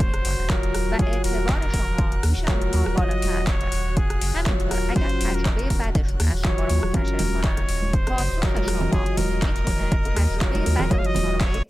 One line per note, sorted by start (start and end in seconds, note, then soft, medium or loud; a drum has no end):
0.00 0.20 D#1 loud
0.00 0.46 F#3 medium
0.00 0.48 C#4 loud
0.00 0.47 F4 medium
0.00 6.95 F#4 medium
0.00 0.51 C5 loud
0.00 6.95 F#6 medium
0.00 kick loud
0.00 closed hi-hat medium
0.14 cross-stick medium
0.14 closed hi-hat medium
0.25 0.35 F#1 loud
0.25 open hi-hat loud
0.38 0.95 D#1 medium
0.49 0.96 F#3 medium
0.49 0.97 F4 medium
0.49 0.99 A#4 medium
0.49 0.97 C#5 medium
0.49 kick loud
0.49 clap loud
0.49 closed hi-hat medium
0.63 closed hi-hat medium
0.75 cross-stick medium
0.75 open hi-hat medium
0.98 1.09 D#1 loud
0.98 2.45 F#3 medium
0.98 2.45 F4 medium
0.98 1.22 G#4 loud
0.98 2.46 C#5 loud
0.98 kick loud
0.98 closed hi-hat medium
1.13 closed hi-hat medium
1.24 1.69 D#1 medium
1.24 2.31 A#4 loud
1.24 open hi-hat loud
1.49 kick loud
1.49 clap loud
1.49 closed hi-hat medium
1.62 closed hi-hat medium
1.74 2.19 D#1 loud
1.74 kick medium
1.74 open hi-hat medium
1.98 kick loud
1.98 closed hi-hat medium
2.12 closed hi-hat soft
2.23 2.33 D#2 loud
2.23 cross-stick medium
2.23 open hi-hat loud
2.37 2.72 D#1 medium
2.48 2.95 F#3 medium
2.48 2.95 F4 medium
2.48 2.99 A#4 loud
2.48 2.95 C#5 medium
2.48 kick loud
2.48 clap loud
2.48 closed hi-hat medium
2.62 closed hi-hat medium
2.73 2.83 D#2 loud
2.73 open hi-hat loud
2.86 2.95 D#1 loud
2.86 cross-stick medium
2.97 3.08 D#1 loud
2.97 4.43 F#3 medium
2.97 4.44 F4 medium
2.97 4.44 C#5 loud
2.97 3.46 D#5 loud
2.97 kick loud
2.97 closed hi-hat medium
3.11 closed hi-hat medium
3.22 3.67 D#1 medium
3.22 open hi-hat loud
3.47 3.98 C#5 loud
3.47 kick loud
3.47 clap loud
3.47 closed hi-hat medium
3.61 closed hi-hat medium
3.72 4.17 D#1 loud
3.72 open hi-hat loud
3.97 4.44 G#4 loud
3.97 kick loud
3.97 closed hi-hat medium
4.10 cross-stick medium
4.10 closed hi-hat medium
4.21 4.31 F#1 loud
4.21 open hi-hat loud
4.35 4.91 D#1 medium
4.46 4.93 F#3 medium
4.46 4.93 F4 medium
4.46 4.93 C#5 loud
4.46 kick loud
4.46 clap loud
4.46 closed hi-hat medium
4.60 closed hi-hat soft
4.71 4.94 A#4 loud
4.71 cross-stick medium
4.71 open hi-hat loud
4.95 5.06 D#1 loud
4.95 6.41 F#3 medium
4.95 6.43 C#4 loud
4.95 6.42 F4 medium
4.95 5.36 C5 loud
4.95 kick loud
4.95 closed hi-hat medium
5.09 closed hi-hat medium
5.21 5.66 D#1 medium
5.21 open hi-hat loud
5.34 5.84 A#4 loud
5.45 kick loud
5.45 clap loud
5.45 closed hi-hat medium
5.59 closed hi-hat medium
5.70 6.15 D#1 loud
5.70 kick medium
5.70 open hi-hat loud
5.84 closed hi-hat soft
5.95 kick loud
5.95 closed hi-hat medium
6.09 closed hi-hat soft
6.20 6.30 D#2 loud
6.20 cross-stick medium
6.20 open hi-hat loud
6.33 6.69 D#1 loud
6.44 6.91 F#3 medium
6.44 6.92 F4 medium
6.44 6.96 C#5 medium
6.44 6.92 C#5 loud
6.44 kick loud
6.44 clap loud
6.44 closed hi-hat medium
6.58 closed hi-hat soft
6.69 6.79 D#2 loud
6.69 open hi-hat loud
6.83 6.91 D#1 loud
6.83 cross-stick medium
6.93 7.04 D#1 loud
6.93 8.40 F#3 medium
6.93 8.41 C#4 loud
6.93 8.40 F4 medium
6.93 7.45 A#4 loud
6.93 11.64 D#5 medium
6.93 11.64 D#6 medium
6.93 kick loud
6.93 closed hi-hat medium
6.93 low conga medium
7.08 closed hi-hat medium
7.19 7.64 D#1 medium
7.19 open hi-hat loud
7.19 high conga medium
7.19 low conga medium
7.44 7.95 C#5 loud
7.44 kick loud
7.44 clap loud
7.44 closed hi-hat medium
7.57 closed hi-hat medium
7.57 high bongo medium
7.69 8.13 D#1 loud
7.69 open hi-hat medium
7.82 high conga medium
7.93 8.42 C5 loud
7.93 kick loud
7.93 closed hi-hat medium
8.07 cross-stick medium
8.07 closed hi-hat soft
8.07 high bongo medium
8.18 8.28 F#1 loud
8.18 open hi-hat loud
8.32 8.88 D#1 medium
8.42 8.90 F#3 medium
8.42 8.90 F4 medium
8.42 8.89 A#4 medium
8.42 8.90 C#5 medium
8.42 kick loud
8.42 clap loud
8.42 closed hi-hat medium
8.56 closed hi-hat soft
8.56 high conga loud
8.68 cross-stick medium
8.68 open hi-hat loud
8.68 high bongo medium
8.81 low conga medium
8.91 9.03 D#1 loud
8.91 10.38 F#3 medium
8.91 10.39 F4 medium
8.91 9.19 G#4 loud
8.91 10.39 C#5 loud
8.91 kick loud
8.91 closed hi-hat medium
8.91 low conga medium
9.06 closed hi-hat medium
9.17 9.62 D#1 medium
9.17 10.41 A#4 loud
9.17 open hi-hat loud
9.17 high conga medium
9.17 low conga medium
9.42 kick loud
9.42 clap loud
9.42 closed hi-hat medium
9.56 closed hi-hat medium
9.67 10.12 D#1 loud
9.67 kick medium
9.67 open hi-hat medium
9.80 high conga medium
9.92 kick loud
9.92 closed hi-hat medium
10.05 closed hi-hat soft
10.05 high bongo medium
10.17 10.27 D#2 loud
10.17 cross-stick medium
10.17 open hi-hat loud
10.30 10.66 D#1 medium
10.41 10.88 F#3 medium
10.41 10.88 F4 medium
10.41 10.92 A#4 loud
10.41 10.89 C#5 medium
10.41 kick loud
10.41 clap loud
10.41 closed hi-hat medium
10.41 high bongo medium
10.55 closed hi-hat medium
10.55 high conga medium
10.66 10.76 D#2 loud
10.66 open hi-hat medium
10.66 high bongo medium
10.79 10.88 D#1 medium
10.79 cross-stick medium
10.79 low conga medium
10.90 11.01 D#1 loud
10.90 11.64 F#3 medium
10.90 11.64 F4 medium
10.90 11.64 C#5 loud
10.90 11.00 D#5 loud
10.90 kick loud
10.90 closed hi-hat medium
10.90 low conga medium
10.98 11.07 F5 loud
11.04 11.40 D#5 loud
11.04 closed hi-hat medium
11.15 11.61 D#1 medium
11.15 open hi-hat loud
11.15 high conga medium
11.15 low conga medium
11.41 11.64 C#5 loud
11.41 kick loud
11.41 clap loud
11.41 closed hi-hat medium
11.54 closed hi-hat medium
11.54 high bongo medium